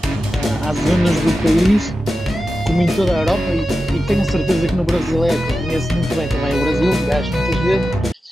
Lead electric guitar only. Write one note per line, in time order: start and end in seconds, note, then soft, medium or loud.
2.11 2.29 C#5 medium
2.29 2.88 F5 loud
2.88 3.29 D#5 medium
3.28 3.58 C#5 medium
3.59 3.89 C#5 medium
3.90 4.08 A#4 medium
4.09 4.27 C#5 medium
4.28 4.66 C#5 medium
5.30 5.51 B4 medium
5.50 6.11 D#5 loud
6.12 6.53 C#5 medium
6.52 6.81 B4 medium
6.83 7.13 B4 medium
7.14 7.33 A#4 medium
7.34 7.52 B4 medium
7.54 7.91 B4 medium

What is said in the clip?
há zonas do país, como em toda a Europa, e, e tenho a certeza que no Brasil é, que eu conheço muito bem também o Brasil, viajo muitas vezes,